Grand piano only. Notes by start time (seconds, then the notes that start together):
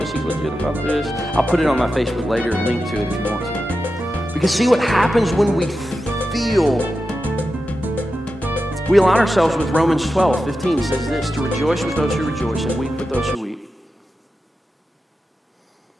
Already playing: D#3 D#4 G4
0.15 C3 C4 C5
0.45 F#3 F#4 A4
0.59 F#3 F#4 A4
0.74 D3 D4 F4
1.03 A#2 A#3 A#4
1.19 D3 D4 F4
1.34 D3 D4 F4
1.63 A#2 A#3 A#4
1.78 D3 D4 F4
2.07 B2 B3 B4
2.22 D#3 D#4 F#4
2.51 B2 B3 B4
2.81 D#3 D#4 F#4
2.96 D#3 D#4 F#4
3.10 D3 D4 F4
3.40 A#2 A#3 A#4
3.55 D3 D4 F4
3.69 D3 D4 F4
3.99 A#2 A#3 A#4
4.13 D3 D4 F4
4.43 A#2 A#3 A#4
4.58 D3 D4 E4
4.88 A2 A3 A4
5.17 C#3 C#4 E4
5.32 C#3 C#4 E4
5.47 C3 C4 D4
5.76 C3 C4 C5
6.06 A#2 A#3 A#4
6.35 D3 D4 D5
6.65 A2 A3 A4
6.80 A2 A3 A4
7.09 C#3 C#4 C#5
7.24 A2 A3 A4
7.53 C3 C4 C5
7.83 A2 A3 A4
8.12 C3 C4 C5
8.42 A#2 A#3 A#4
8.71 D3 D4 D5
9.01 A2 A3 A4
9.15 A2 A3 A4
9.45 C#3 C#4 C#5
9.59 A2 A3 A4
9.89 C3 C4 C5
10.18 A2 A3 A4
10.48 C3 C4 C5
10.77 A#2 A#3 A#4
11.07 D3 D4 D5
11.36 A2 A3 A4
11.51 A2 A3 A4
11.81 C#3 C#4 C#5
11.96 A2 A3 A4
12.25 C3 C4 C5
12.55 A2 A3 A4
12.85 C3 C4 C5
13.14 A#2 A#3 A#4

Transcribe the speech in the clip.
Is he legit about this? I'll put it on my Facebook later, link to it if you want to. Because see what happens when we feel we align ourselves with Romans 12, 15 says this to rejoice with those who rejoice and weep with those who weep.